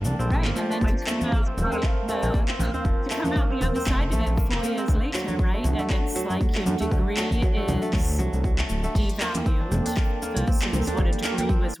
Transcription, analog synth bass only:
0.05 0.14 C2 medium
0.19 0.46 A#1 loud
0.45 0.52 G1 medium
0.81 0.91 F1 loud
1.57 1.67 D#1 loud
2.23 2.30 A#1 medium
2.59 2.69 A#1 loud
2.85 2.94 F1 medium
3.61 3.71 D#1 loud
3.87 4.14 F1 loud
4.12 4.22 A#1 medium
4.26 4.53 A#1 loud
4.52 4.59 F1 medium
4.88 4.98 D2 loud
5.64 5.74 C2 loud
6.30 6.37 F#2 medium
6.66 6.75 F#2 loud
6.91 7.01 D2 loud
7.68 7.77 C2 loud
7.93 8.20 D2 loud
8.18 8.28 C2 loud
8.33 8.63 C2 medium
8.70 8.88 D1 medium
8.95 9.04 G1 loud
9.71 9.81 F1 loud
10.36 10.44 C2 medium
10.73 10.82 C2 loud
10.98 11.08 G1 loud

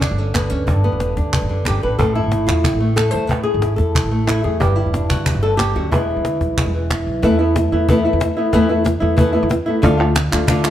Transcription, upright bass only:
0.11 0.48 G1 medium
0.52 0.69 D2 medium
0.68 0.90 G1 medium
0.92 1.15 E1 medium
1.17 1.39 D2 medium
1.42 1.49 G1 medium
1.50 1.65 F#1 medium
1.66 1.81 G1 medium
1.83 1.99 A1 medium
1.99 2.21 A1 medium
2.24 2.46 G#1 medium
2.48 2.70 E2 medium
2.73 3.10 A1 medium
3.13 3.30 E2 medium
3.30 3.52 A1 medium
3.54 3.77 G#1 medium
3.79 4.01 E2 medium
4.03 4.40 A1 medium
4.44 4.62 E2 medium
4.60 4.83 G1 medium
4.86 5.08 E1 medium
5.11 5.33 D2 medium
5.35 5.72 G1 medium
5.76 5.93 D2 medium
5.91 6.14 E1 medium
6.16 6.39 D2 medium
6.41 6.63 B1 medium
6.66 7.03 E1 medium
7.07 7.21 B1 medium
7.23 7.68 E2 medium
7.72 8.09 E2 medium
8.13 8.27 E2 medium
8.53 8.98 E2 medium
9.02 9.39 E2 medium
9.43 9.57 E2 medium
9.83 10.28 D2 medium
10.33 10.69 D2 medium

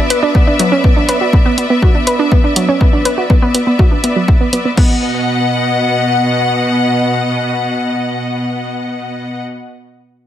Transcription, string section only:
0.00 4.74 B3 medium
0.00 4.74 B4 medium
0.00 4.74 D5 medium
0.00 4.73 E5 medium
4.77 9.43 B2 medium
4.77 9.43 B3 medium
4.77 9.43 D#5 medium
4.77 9.43 F#5 medium

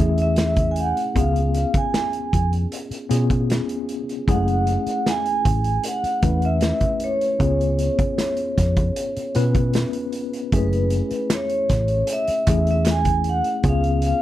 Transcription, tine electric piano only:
0.00 1.17 A3 medium
0.00 1.16 C#4 medium
0.00 1.17 E4 medium
0.00 1.16 G#4 medium
1.15 2.30 B3 medium
1.15 2.31 C#4 medium
1.15 2.31 F4 medium
1.15 2.31 G#4 medium
3.10 3.96 B3 medium
3.10 3.96 C#4 medium
3.10 3.97 F4 medium
3.10 3.97 G#4 medium
4.27 4.34 G#3 medium
4.27 5.43 C#4 medium
4.27 5.43 E4 medium
4.27 5.43 G#4 medium
4.34 5.46 A3 medium
6.22 7.09 A3 medium
6.22 7.09 C#4 medium
6.22 7.09 E4 medium
6.22 7.10 B4 medium
7.39 8.54 B3 medium
7.39 8.55 C#4 medium
7.39 8.55 F4 medium
7.39 8.55 G#4 medium
9.35 10.21 B3 medium
9.35 10.21 C#4 medium
9.35 10.21 F4 medium
9.35 10.22 B4 medium
10.53 11.67 A3 medium
10.53 11.67 C#4 medium
10.53 11.67 E4 medium
10.53 11.68 G#4 medium
12.48 13.33 A3 medium
12.48 13.34 C#4 medium
12.48 13.34 E4 medium
12.48 13.34 G#4 medium
13.63 14.21 B3 medium
13.63 14.21 C#4 medium
13.63 14.21 F4 medium
13.63 14.21 G#4 medium

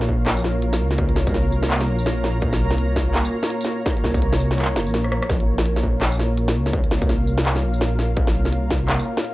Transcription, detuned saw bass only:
0.00 0.82 A#1 loud
0.81 1.18 C#2 medium
1.16 1.90 C2 medium
1.88 2.62 A#1 medium
2.60 3.23 C2 medium
4.04 4.77 C2 medium
4.75 4.87 F1 loud
4.86 5.21 A#1 loud
5.29 6.57 A#1 loud
6.55 6.93 C#2 medium
6.91 7.64 C2 medium
7.63 8.36 A#1 medium
8.35 8.98 C2 medium

